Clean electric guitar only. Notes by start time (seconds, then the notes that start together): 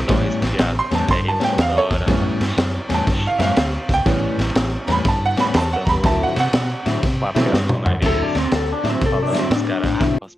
0.08 A2 G3 B3 C#4
0.41 muted clean electric guitar stroke
0.59 muted clean electric guitar stroke
0.91 A2 G3 B3 C#4
1.08 muted clean electric guitar stroke
1.40 A2 G3 B3 C#4
1.57 muted clean electric guitar stroke
1.90 muted clean electric guitar stroke
2.06 A2 G3 B3 C#4
2.40 muted clean electric guitar stroke
2.57 muted clean electric guitar stroke
2.89 A2 G3 B3 C#4
3.06 muted clean electric guitar stroke
3.39 A2 G3 B3 C#4
3.56 muted clean electric guitar stroke
3.88 muted clean electric guitar stroke
4.06 A2 G3 B3 C#4
4.38 muted clean electric guitar stroke
4.56 muted clean electric guitar stroke
4.88 A2 G3 B3 C#4
5.05 muted clean electric guitar stroke
5.37 A2 G3 B3 C#4
5.54 muted clean electric guitar stroke
5.87 muted clean electric guitar stroke
6.03 D3 F#3 C4 E4
6.36 muted clean electric guitar stroke
6.53 muted clean electric guitar stroke
6.86 D3 F#3 C4 E4
7.03 muted clean electric guitar stroke
7.35 D3 F#3 C4 E4
7.52 muted clean electric guitar stroke
7.85 muted clean electric guitar stroke
8.02 D3 F#3 C4 E4
8.34 muted clean electric guitar stroke
8.52 muted clean electric guitar stroke
8.84 D3 F#3 C4 E4
9.01 muted clean electric guitar stroke
9.33 D3 F#3 C4 E4
9.50 muted clean electric guitar stroke
9.83 muted clean electric guitar stroke
10.00 D3 F#3 C4 E4